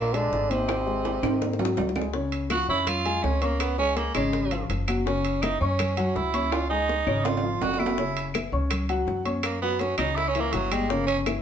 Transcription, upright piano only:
0.13 G#3 G#4
0.50 D#4 D#5
0.87 G#3 G#4
1.23 D#3 D#4
1.59 F#3 F#4
1.96 G#3 G#4
2.14 C#3 C#4 C#5
2.50 F3 F4 F5
2.69 C#4 C#5 C#6
3.05 G#3 G#4 G#5
3.41 C#4 C#5 C#6
3.78 G#3 G#4 G#5
4.15 C#3 C#4 C#5
4.52 F3 F4 F5
4.88 F#3 F#4 F#5
5.06 C#3 C#4 C#5
5.42 E3 E4 E5
5.61 C#4 C#5 C#6
5.97 F#3 F#4 F#5
6.34 C#4 C#5 C#6
6.70 G#3 G#4 G#5
7.07 C#3 C#4 C#5
7.43 F3 F4 F5
7.79 F#3 F#4 F#5
7.98 C#3 C#4 C#5
8.35 E3 E4 E5
8.52 C#4 C#5 C#6
8.89 F#3 F#4 F#5
9.25 C#4 C#5 C#6
9.62 F#3 F#4 F#5
9.99 C#3 C#4 C#5
10.35 E3 E4 E5
10.71 G3 G4 G5
10.90 C#3 C#4 C#5
11.26 E3 E4 E5

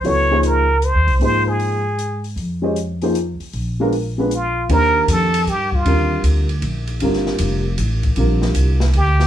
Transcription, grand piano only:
0.04 F#3 B3 E4 A4 C#5
0.30 F3 A#3 D#4 G#4 C5
1.20 F3 A#3 D#4 G#4 C5
2.62 G#3 C#4 G4 C5 D#5
3.02 F3 A#3 D#4 G#4 C5
3.80 G#3 B3 D4 F4 A#4
4.18 G#3 B3 D4 F4 B4
4.69 D#3 A#3 D4 G4 C5
5.86 D3 G3 C4 F4 A#4
7.02 D3 G3 C4 F4 A#4
8.17 D3 G3 C4 F4 A#4

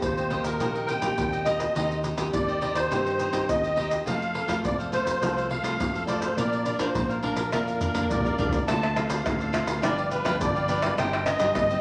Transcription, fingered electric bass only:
0.03 D#2
0.44 D#2
0.60 A#1
1.02 A#1
1.18 D#2
1.76 D#2
2.18 D#2
2.34 D#2
2.75 D#2
2.91 G2
3.33 G2
3.49 D#2
4.07 F2
4.48 F2
4.64 F2
5.06 F2
5.21 C2
5.63 C2
5.79 F2
6.37 A#1
6.79 A#1
6.95 A#1
7.36 A#1
7.53 F2
7.94 F2
8.10 A1
8.25 A#1
8.38 C2
8.52 D2
8.68 D2
9.09 D2
9.25 D2
9.67 D2
9.83 G1
10.25 D2
10.41 G1
10.98 G1
11.39 G1
11.55 G1

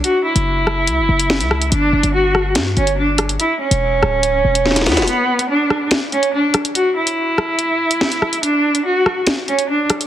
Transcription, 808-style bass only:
0.35 F#1
0.88 C#2
0.98 F#1
1.09 F#1
1.40 C#2
1.72 G1
1.93 F#1
2.03 G1
2.56 G2
2.77 G1
3.71 E1
4.03 D1
4.45 E1
4.87 E2
4.97 E1

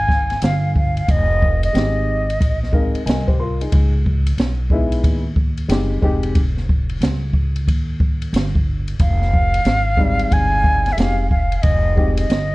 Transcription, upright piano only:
1.73 G#3 C4 D#4 G4
2.72 G#3 C4 D#4 A#4 F5
3.06 A#4 D#5 G#5
3.27 G4 C5
3.40 F4 A#4 C6
3.61 D#4 G#4
4.71 G#3 B3 D#4 E4
5.69 G#3 C4 D#4 G4
6.02 G#3 C4 D#4 G4
9.97 G3 G#3 C4 D#4
10.97 G#3 C4 D#4 G4
11.96 G#3 C4 D#4 G4

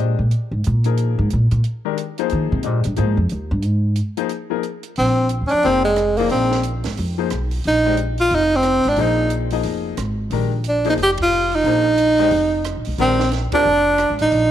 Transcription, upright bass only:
0.00 A#2
0.19 A#2
0.51 G#2
0.67 A#2
1.19 G#2
1.33 A#2
1.52 A#2
2.32 D#3
2.52 C3
2.66 A#2
2.85 G2
2.98 G#2
3.17 F2
3.32 D#2
3.51 G2
3.65 G#2
4.98 A#1
5.41 D#2
5.52 F2
5.65 F1
6.32 A#1
6.86 G#1
6.98 F2
7.32 B1
7.65 A#1
8.31 F1
8.85 G#1
8.97 A#1
9.64 F1
9.97 G#1
10.30 A#1
10.97 F1
11.64 A#1
12.31 F1
12.77 A#1
12.87 B1
12.98 A#1
13.52 muted upright bass stroke
13.65 F1
14.10 G#1
14.20 A1
14.32 A#1

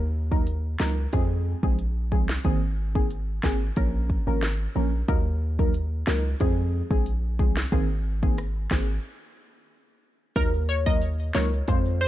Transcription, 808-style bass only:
Already playing: D#2
0.80 C#2
1.13 F2
1.63 A#1
2.12 C2
2.45 G#1
3.44 G#1
3.77 A#1
4.27 G#1
4.76 A#1
5.08 D#2
6.07 C#2
6.41 F2
6.91 A#1
7.39 C2
7.72 G#1
8.71 G#1
10.36 D#2
11.35 C#2
11.68 F2

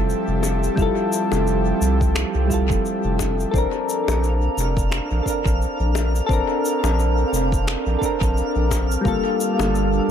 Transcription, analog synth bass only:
Already playing: F1
0.28 F1
0.78 F1
1.32 F1
1.82 C2
2.35 C2
2.70 F1
3.05 F1
3.54 A#1
4.08 A#1
4.58 F1
5.11 A#1
5.45 A#1
5.80 A#1
6.29 A#1
6.84 A#1
7.33 F1
7.87 A#1
8.21 A#1
8.56 A#1
9.05 G1
9.59 G1

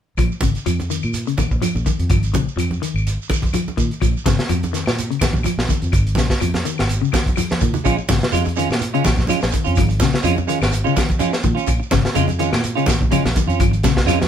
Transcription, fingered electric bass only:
0.17 A#1
0.42 G#1
0.56 muted fingered electric bass stroke
0.66 F2
1.04 A#2
1.38 A#1
1.51 A#1
1.75 A#1
1.99 F2
2.10 G#1
2.34 A#1
2.56 F2
2.94 G#1
3.77 A#2
4.02 A#1
4.26 G#1
4.38 muted fingered electric bass stroke
4.49 F2
4.87 A#2
5.21 A#1
5.34 A#1
5.58 A#1
5.82 F2
5.93 G#1
6.17 A#1
6.42 F2
6.79 G#1
7.61 A#2
7.85 A#1
8.09 G#1
8.22 muted fingered electric bass stroke
8.33 F2
8.70 A#2
9.06 A#1
9.18 A#1
9.43 A#1
9.67 F2
9.77 G#1
10.01 A#1
10.24 F2
10.61 G#1
11.45 A#2
11.68 A#1
11.92 G#1
12.06 muted fingered electric bass stroke
12.16 F2
12.53 A#2
12.88 A#1
13.01 A#1
13.25 A#1
13.47 F2
13.59 G#1
13.84 A#1
14.05 F2

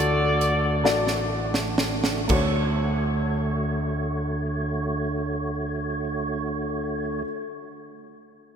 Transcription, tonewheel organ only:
Already playing: D3 A3 D4 F#4
2.29 D3 A3 F#4 C#5

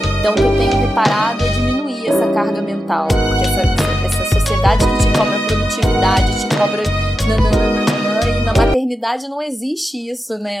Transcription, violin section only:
Already playing: D#5 D#6
0.38 G4 G5
1.04 D#5 D#6
1.39 D#5 D#6
3.11 F#5 F#6
3.80 D#5 D#6
4.11 D#5 D#6
4.47 C#5 C#6
4.67 B4 B5
4.82 D#5 D#6
5.83 F#5 F#6
6.53 D#5 D#6
6.84 D#5 D#6
7.20 C#5 C#6
7.39 B4 B5
7.52 D#5 D#6
8.56 G4 G5

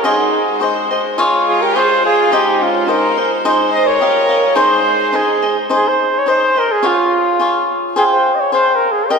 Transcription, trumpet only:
0.04 G#4
1.48 G#4
1.61 A#4
1.76 C5
2.05 G#4
2.33 G4
2.63 F4
2.89 A#4
3.73 D#5
3.87 C#5
4.56 C5
5.16 G#4
5.75 G#4
5.88 C5
6.19 C#5
6.29 C5
6.59 A#4
6.72 G#4
6.87 F4
7.98 G#4
8.12 C5
8.35 D#5
8.40 C#5
8.54 C5
8.76 A#4
8.92 G#4
9.10 D#5

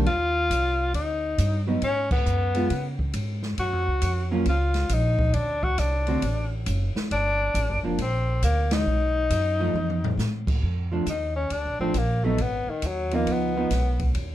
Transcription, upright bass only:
0.06 D#2
0.50 C2
0.94 D2
1.38 G2
1.82 G#2
2.26 F#2
2.70 C#3
3.14 G#2
3.58 F#2
3.73 F2
3.87 C#2
4.02 F2
4.46 C#2
4.89 A#1
5.34 D2
5.78 C2
6.22 A1
6.66 F#1
6.95 muted upright bass stroke
7.11 G1
7.54 A1
7.69 G1
7.83 F1
7.98 A#1
8.43 D2
8.86 B1
9.30 F#2
9.74 F2
10.17 A2
10.63 F2
11.06 D#2
11.50 D2
11.65 A#1
11.79 A1
11.94 A#1
12.38 G#1
12.67 muted upright bass stroke
12.83 D#2
13.27 C#2
13.71 B1
14.15 D#2

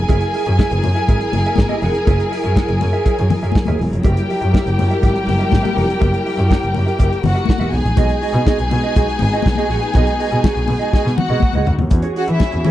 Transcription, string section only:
Already playing: F#3 E4 G#4 A#4
4.04 G3 E4 A#4
7.73 G#3 B3 D#4
11.90 E3 C#4 F#4 G#4

